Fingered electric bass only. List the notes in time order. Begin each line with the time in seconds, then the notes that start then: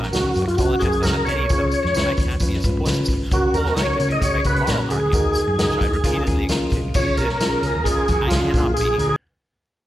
0.13 C#2
0.36 F#2
0.58 C#2
0.82 F#2
1.04 C#2
1.26 C2
1.50 C#2
1.84 F2
1.95 C#2
2.17 D#2
2.41 F2
2.64 G#2
2.86 C#3
3.08 G#1
3.31 C#2
3.54 D#2
3.77 C#2
4.00 C#3
4.22 C#2
4.45 C#3
4.69 A#2
4.91 D2
5.13 D#2
5.47 F#2
5.58 C#2
5.81 D#2
6.04 C#2
6.28 D#2
6.51 C#2
6.71 B1
6.84 C2
6.95 C#2
7.17 B1
7.62 C#2
7.75 D#2
8.09 F2
8.21 C#2
8.31 C#2
8.54 A#1
8.77 A#1
8.98 D2